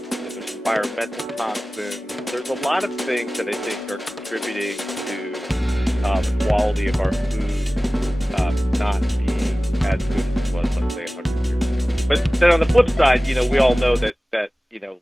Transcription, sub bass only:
0, 0, Header, 1, 2, 480
1, 0, Start_track
1, 0, Key_signature, 2, "minor"
1, 0, Tempo, 359281
1, 1597, Time_signature, 4, 2, 24, 8
1, 18838, End_track
2, 0, Start_track
2, 0, Title_t, "Sub bass"
2, 0, Program_c, 0, 38
2, 7356, Note_on_c, 0, 35, 101
2, 8299, Note_off_c, 0, 35, 0
2, 8317, Note_on_c, 0, 35, 94
2, 8558, Note_on_c, 0, 33, 84
2, 8578, Note_off_c, 0, 35, 0
2, 9260, Note_off_c, 0, 33, 0
2, 9273, Note_on_c, 0, 35, 102
2, 9493, Note_off_c, 0, 35, 0
2, 9514, Note_on_c, 0, 30, 78
2, 11066, Note_off_c, 0, 30, 0
2, 11198, Note_on_c, 0, 35, 99
2, 12140, Note_off_c, 0, 35, 0
2, 12156, Note_on_c, 0, 35, 93
2, 12396, Note_on_c, 0, 33, 84
2, 12416, Note_off_c, 0, 35, 0
2, 13099, Note_off_c, 0, 33, 0
2, 13108, Note_on_c, 0, 35, 97
2, 13330, Note_off_c, 0, 35, 0
2, 13358, Note_on_c, 0, 30, 83
2, 14313, Note_on_c, 0, 35, 94
2, 14333, Note_off_c, 0, 30, 0
2, 14533, Note_off_c, 0, 35, 0
2, 15035, Note_on_c, 0, 35, 98
2, 15978, Note_off_c, 0, 35, 0
2, 15998, Note_on_c, 0, 35, 96
2, 16239, Note_on_c, 0, 33, 86
2, 16259, Note_off_c, 0, 35, 0
2, 16940, Note_off_c, 0, 33, 0
2, 16956, Note_on_c, 0, 35, 101
2, 17174, Note_off_c, 0, 35, 0
2, 17196, Note_on_c, 0, 30, 79
2, 18747, Note_off_c, 0, 30, 0
2, 18838, End_track
0, 0, End_of_file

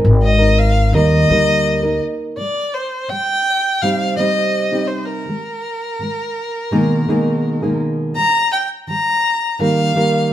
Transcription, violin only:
0, 0, Header, 1, 2, 480
1, 0, Start_track
1, 0, Tempo, 722022
1, 1588, Time_signature, 4, 2, 24, 8
1, 6865, End_track
2, 0, Start_track
2, 0, Title_t, "Violin"
2, 0, Program_c, 0, 40
2, 153, Note_on_c, 0, 75, 92
2, 392, Note_on_c, 0, 77, 94
2, 402, Note_off_c, 0, 75, 0
2, 630, Note_off_c, 0, 77, 0
2, 643, Note_on_c, 0, 75, 102
2, 1329, Note_off_c, 0, 75, 0
2, 1581, Note_on_c, 0, 74, 94
2, 1821, Note_on_c, 0, 72, 76
2, 1831, Note_off_c, 0, 74, 0
2, 2059, Note_on_c, 0, 79, 96
2, 2069, Note_off_c, 0, 72, 0
2, 2540, Note_on_c, 0, 77, 82
2, 2550, Note_off_c, 0, 79, 0
2, 2765, Note_off_c, 0, 77, 0
2, 2769, Note_on_c, 0, 75, 82
2, 3241, Note_on_c, 0, 72, 66
2, 3251, Note_off_c, 0, 75, 0
2, 3361, Note_on_c, 0, 70, 75
2, 3371, Note_off_c, 0, 72, 0
2, 5174, Note_off_c, 0, 70, 0
2, 5424, Note_on_c, 0, 82, 106
2, 5649, Note_off_c, 0, 82, 0
2, 5667, Note_on_c, 0, 79, 75
2, 5775, Note_off_c, 0, 79, 0
2, 5909, Note_on_c, 0, 82, 91
2, 6361, Note_off_c, 0, 82, 0
2, 6399, Note_on_c, 0, 77, 91
2, 6865, Note_off_c, 0, 77, 0
2, 6865, End_track
0, 0, End_of_file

